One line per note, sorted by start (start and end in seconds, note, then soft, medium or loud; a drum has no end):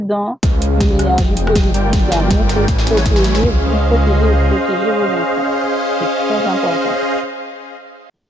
0.43 1.20 C#2 medium
0.43 1.15 C#4 medium
0.43 1.15 G#4 medium
0.43 1.15 C5 medium
0.43 1.15 D#5 medium
0.43 1.15 F5 medium
0.43 kick medium
0.43 snare soft
0.43 closed hi-hat medium
0.62 closed hi-hat medium
0.81 kick medium
0.81 snare soft
0.81 closed hi-hat medium
0.99 cross-stick medium
0.99 closed hi-hat medium
1.18 1.73 F1 medium
1.18 1.71 F3 medium
1.18 kick medium
1.18 snare medium
1.18 closed hi-hat medium
1.37 closed hi-hat medium
1.47 cross-stick medium
1.56 kick loud
1.56 snare medium
1.56 closed hi-hat medium
1.74 2.66 G1 medium
1.74 2.65 G3 medium
1.74 2.65 F4 medium
1.74 2.65 A#4 medium
1.74 2.65 D5 medium
1.74 2.65 G5 loud
1.74 closed hi-hat medium
1.93 kick loud
1.93 snare medium
1.93 closed hi-hat medium
2.12 snare medium
2.12 closed hi-hat medium
2.31 kick medium
2.31 snare medium
2.31 closed hi-hat medium
2.49 snare medium
2.49 closed hi-hat medium
2.68 3.41 A1 loud
2.68 3.40 A3 medium
2.68 3.40 E4 medium
2.68 3.40 B4 medium
2.68 3.40 C#5 medium
2.68 3.40 G#5 medium
2.68 kick medium
2.68 snare medium
2.68 closed hi-hat medium
2.79 snare medium
2.87 snare loud
2.87 closed hi-hat medium
2.97 snare medium
3.06 kick loud
3.06 snare loud
3.06 closed hi-hat medium
3.16 snare medium
3.24 snare loud
3.24 closed hi-hat medium
3.35 snare loud
3.43 4.52 C#2 loud
3.43 7.19 C#4 medium
3.43 7.19 G#4 medium
3.43 7.19 C5 medium
3.43 7.19 F5 loud
3.43 kick loud
3.43 floor tom loud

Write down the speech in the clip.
dans une énergie positive d'amour pour protéger, vous protéger et protéger vos enfants. C'est très important.